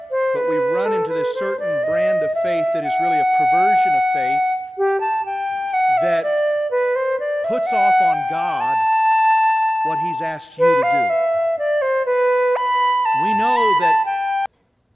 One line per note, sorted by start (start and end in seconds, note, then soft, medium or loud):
0.11 0.37 C5 medium
0.36 0.87 B4 medium
0.85 1.08 A4 medium
1.09 1.34 B4 medium
1.35 1.59 C5 medium
1.60 1.85 D5 medium
1.83 2.33 D#5 medium
2.35 2.82 E5 medium
2.83 4.53 F#5 medium
4.78 5.00 G4 medium
5.01 5.25 A5 medium
5.26 5.75 G5 medium
5.74 5.99 F#5 medium
5.97 6.22 E5 medium
6.23 6.70 D5 medium
6.71 6.97 B4 medium
6.96 7.19 C5 medium
7.20 7.46 D5 medium
7.44 7.68 E5 medium
7.67 8.14 F#5 medium
8.13 8.62 G5 medium
8.61 10.29 A5 loud
10.59 10.84 B4 loud
10.83 11.11 F5 medium
11.10 11.58 E5 medium
11.59 11.83 D5 medium
11.82 12.05 C5 medium
12.06 12.58 B4 medium
12.56 13.07 B5 loud
13.05 13.58 A5 medium
13.56 13.81 B5 loud
13.81 14.05 A5 loud
14.06 14.46 G5 medium